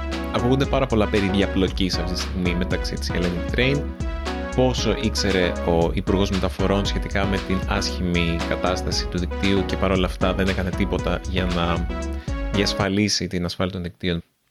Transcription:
0.00 analog synth bass C#2
0.12 synth pluck F#3 B3 E4, supersaw synth C#4 C#5, clap, closed hi-hat
0.38 analog synth bass C#2, synth pluck D#3 F#3 B3 C#4 F#4, closed hi-hat
0.64 supersaw synth G#3 G#4, kick, closed hi-hat
0.90 analog synth bass C#2, closed hi-hat
1.03 supersaw synth B3 B4
1.16 clap, closed hi-hat
1.29 analog synth bass C#2, synth pluck D#3 F#3 B3 C#4 F#4
1.42 analog synth bass C#2, supersaw synth C#4 C#5, closed hi-hat
1.68 kick, closed hi-hat
1.93 analog synth bass C#2, synth pluck D#3 F#3 B3 C#4 F#4, supersaw synth D#4 D#5, kick, closed hi-hat
2.06 analog synth bass C#2
2.19 clap, closed hi-hat
2.45 analog synth bass C#2, synth pluck F#3 B3 E4, kick, closed hi-hat
2.71 supersaw synth B3 B4, kick, closed hi-hat
2.97 analog synth bass C#2, closed hi-hat
3.10 synth pluck F#3 B3 E4, supersaw synth B3 B4, kick
3.23 clap, closed hi-hat
3.36 analog synth bass C#2, supersaw synth C#4 C#5
3.49 analog synth bass C#2, kick, closed hi-hat
3.61 synth pluck F#3 B3 E4, supersaw synth B3 B4
3.75 closed hi-hat
4.00 analog synth bass C#2, supersaw synth E4 E5, kick, closed hi-hat
4.13 analog synth bass C#2
4.26 synth pluck F#3 B3 F#4, supersaw synth C#4 C#5, clap, closed hi-hat
4.52 analog synth bass B1, closed hi-hat
4.78 synth pluck G#3 C#4 D#4, supersaw synth G#3 G#4, kick, closed hi-hat
5.04 analog synth bass C#2, closed hi-hat
5.17 supersaw synth B3 B4
5.30 clap, closed hi-hat
5.42 analog synth bass C#2, synth pluck G#3 C#4 D#4
5.56 analog synth bass C#2, supersaw synth C#4 C#5, closed hi-hat
5.81 kick, closed hi-hat
6.07 analog synth bass C#2, synth pluck G#3 C#4 D#4, supersaw synth D#4 D#5, kick, closed hi-hat
6.20 analog synth bass C#2
6.33 clap, closed hi-hat
6.59 analog synth bass G#1, synth pluck G#3 C#4 D#4, kick, closed hi-hat
6.85 supersaw synth B3 B4, kick, closed hi-hat
7.11 analog synth bass C#2, closed hi-hat
7.23 synth pluck F#3 B3 E4, supersaw synth B3 B4, kick
7.37 clap, closed hi-hat
7.50 analog synth bass C#2, supersaw synth C#4 C#5
7.62 analog synth bass C#2, kick, closed hi-hat
7.75 synth pluck F#3 B3 E4, supersaw synth B3 B4
7.89 closed hi-hat
8.14 analog synth bass C#2, supersaw synth E4 E5, closed hi-hat
8.27 analog synth bass C#2
8.40 synth pluck F#3 B3 E4, supersaw synth C#4 C#5, clap, closed hi-hat
8.66 analog synth bass C#2, synth pluck D#3 F#3 B3 C#4 F#4, closed hi-hat
8.92 supersaw synth G#3 G#4, kick, closed hi-hat
9.18 analog synth bass C#2, closed hi-hat
9.31 supersaw synth B3 B4
9.44 clap, closed hi-hat
9.56 analog synth bass C#2, synth pluck D#3 F#3 B3 C#4 F#4
9.69 analog synth bass C#2, supersaw synth C#4 C#5, closed hi-hat
9.95 kick, closed hi-hat
10.21 analog synth bass C#2, synth pluck D#3 F#3 B3 C#4 G#4, supersaw synth D#4 D#5, kick, closed hi-hat
10.34 analog synth bass C#2
10.47 clap, closed hi-hat
10.73 analog synth bass C#2, synth pluck F#3 B3 E4, kick, closed hi-hat
10.99 supersaw synth B3 B4, kick, closed hi-hat
11.25 analog synth bass C#2, closed hi-hat
11.37 synth pluck F#3 B3 E4, supersaw synth B3 B4, kick
11.50 clap, closed hi-hat
11.63 analog synth bass C#2, supersaw synth F#4 F#5
11.76 analog synth bass C#2, kick, closed hi-hat
11.89 synth pluck F#3 B3 E4, supersaw synth E4 E5
12.02 closed hi-hat
12.28 analog synth bass G#1, supersaw synth C#4 C#5, kick, closed hi-hat
12.41 analog synth bass G#1
12.54 synth pluck G#3 C#4 D#4, supersaw synth C#4 C#5, closed hi-hat, high tom
12.80 analog synth bass D#2, closed hi-hat, mid tom

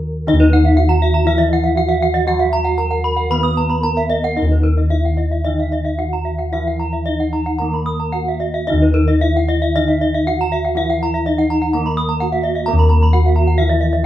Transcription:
Already playing: kettle gongs D#3, bronze metallophone A#4
0.27 bronze metallophone D#3 D#4 D#5, kettle gongs D#4
0.33 kettle gongs D#2
0.40 bronze metallophone B4
0.53 bronze metallophone F#5
0.65 bronze metallophone E5
0.77 bronze metallophone F#4 F#5
0.89 bronze metallophone A#5
1.02 bronze metallophone E5
1.14 bronze metallophone A#5
1.25 bronze metallophone E3 E4 E5
1.38 bronze metallophone D#5
1.53 bronze metallophone F#5
1.64 bronze metallophone E5
1.75 kettle gongs E4, bronze metallophone F#4 F#5
1.89 bronze metallophone E5
2.02 bronze metallophone F#5
2.14 bronze metallophone D#5
2.27 bronze metallophone F#3 F#5, kettle gongs F#4
2.39 bronze metallophone E5
2.53 bronze metallophone A#5
2.65 bronze metallophone F#5
2.78 kettle gongs E4, bronze metallophone A#4 A#5
2.91 bronze metallophone F#5
3.04 bronze metallophone B5
3.16 bronze metallophone F#5
3.29 kettle gongs D#3, bronze metallophone B3 B4 B5
3.43 bronze metallophone D#6
3.57 bronze metallophone A#5
3.70 bronze metallophone B5
3.81 kettle gongs E4, bronze metallophone A#4 A#5
3.97 bronze metallophone E5
4.10 bronze metallophone D#5
4.24 bronze metallophone F#5
4.36 bronze metallophone D#3 D#4 D#5, kettle gongs D#4
4.42 kettle gongs D#2
4.52 bronze metallophone B4
4.63 bronze metallophone A#4
4.77 bronze metallophone D#5
4.90 bronze metallophone E4 E5, kettle gongs E4
5.05 bronze metallophone F#5
5.17 bronze metallophone D#5
5.32 bronze metallophone E5
5.44 bronze metallophone D#3 D#4 D#5
5.60 bronze metallophone E5
5.72 bronze metallophone D#5
5.85 bronze metallophone E5
5.98 kettle gongs E4, bronze metallophone F#4 F#5
6.13 bronze metallophone A#5
6.25 bronze metallophone E5
6.39 bronze metallophone F#5
6.52 bronze metallophone E3 E4 E5, kettle gongs E4
6.67 bronze metallophone F#5
6.80 bronze metallophone A#5
6.93 bronze metallophone E5
7.06 bronze metallophone D#4 D#5, kettle gongs E4
7.20 bronze metallophone F#5
7.33 bronze metallophone A#5
7.46 bronze metallophone F#5
7.59 kettle gongs D#3, bronze metallophone A#3 A#4 A#5
7.74 bronze metallophone B5
7.86 bronze metallophone D#6
8.00 bronze metallophone A#5
8.12 kettle gongs E4, bronze metallophone F#4 F#5
8.28 bronze metallophone E5
8.40 bronze metallophone D#5
8.54 bronze metallophone E5
8.67 bronze metallophone D#3 D#4 D#5, kettle gongs D#4
8.73 kettle gongs D#2
8.82 bronze metallophone B4
8.94 bronze metallophone A#4
9.08 bronze metallophone D#5
9.21 bronze metallophone E4 E5
9.36 bronze metallophone F#5
9.48 bronze metallophone D#5
9.62 bronze metallophone E5
9.76 bronze metallophone D#3 D#4 D#5
9.88 bronze metallophone E5
10.01 bronze metallophone D#5
10.14 bronze metallophone E5
10.27 kettle gongs E4, bronze metallophone F#5
10.41 bronze metallophone A#5
10.52 bronze metallophone E5
10.65 bronze metallophone F#5
10.75 bronze metallophone E3 E4 E5, kettle gongs E4
10.90 bronze metallophone F#5
11.03 bronze metallophone A#5
11.14 bronze metallophone E5
11.26 bronze metallophone D#4 D#5, kettle gongs E4
11.38 bronze metallophone F#5
11.50 bronze metallophone A#5
11.62 bronze metallophone F#5
11.73 kettle gongs D#3, bronze metallophone A#3 A#4 A#5
11.86 bronze metallophone B5
11.97 bronze metallophone D#6
12.09 bronze metallophone A#5
12.20 kettle gongs E4, bronze metallophone F#4 F#5
12.32 bronze metallophone E5
12.44 bronze metallophone D#5
12.55 bronze metallophone E5
12.66 bronze metallophone A#3 A#4 A#5, kettle gongs A#4
12.73 kettle gongs D#2
12.79 bronze metallophone B5
12.89 bronze metallophone A#5
13.03 bronze metallophone B5
13.12 kettle gongs E4, bronze metallophone F#4 F#5
13.26 bronze metallophone E5
13.36 bronze metallophone A#5
13.47 bronze metallophone F#5
13.58 bronze metallophone E3 E4 E5
13.69 bronze metallophone D#5
13.81 bronze metallophone E5
13.93 bronze metallophone D#5

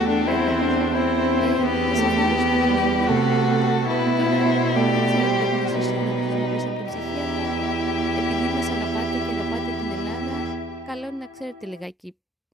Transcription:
Already playing: cello E2, viola A3, violin A4
0.09 violin D4
0.27 viola C4, violin E4 C5
0.61 violin D4
0.94 viola C4, violin E4 C5
1.62 cello E2, viola B3, violin G4 B4
1.97 viola A3, violin A4
2.34 viola B3, violin B4
2.70 viola G3
3.07 cello C3, viola A3, violin F#4 A4
3.48 violin A4
3.88 cello B2, viola B3, violin E4 B4
4.32 violin C5
4.75 viola A3, violin G4 D5
5.23 viola G3, violin C5
5.74 cello B2, viola F#3, violin D#4 B4
6.91 cello E2, viola E4, violin G4 E5

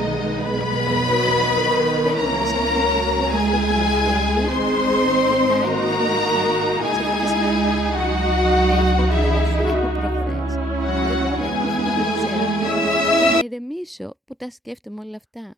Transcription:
Already playing: double bass section B1, cello section D#3, viola section G#3 B3, violin section D#4 D#5
0.41 cello section B3, violin section B4 B5
1.00 viola section F#3 D#4
1.58 viola section D#3
2.16 double bass section C#2, viola section E3 C#4, cello section A#3, violin section A#4 A#5
2.74 viola section F#3
3.32 viola section G#3 E4, cello section G#3, violin section G#4 G#5
4.47 double bass section G#1, viola section G#3 D#4, cello section C4, violin section C5 C6
5.06 viola section C4
5.65 cello section A#3, viola section D#4 F#4, violin section A#4 A#5
6.22 viola section F#4
6.81 double bass section C#2, cello section G#3, viola section E4, violin section G#4 G#5
7.95 cello section F#3, violin section F#4 F#5, viola section F#4
9.10 cello section E3, violin section E4 E5, viola section G#4
9.67 viola section F#4
10.23 viola section C#4 E4
10.83 cello section F#3, violin section F#4 F#5
11.40 double bass section E2, cello section G#3, viola section B3 E4, violin section G#4 G#5
12.01 viola section A3
12.64 viola section G#3 C#4, cello section E4, violin section E5 E6
13.24 viola section B3

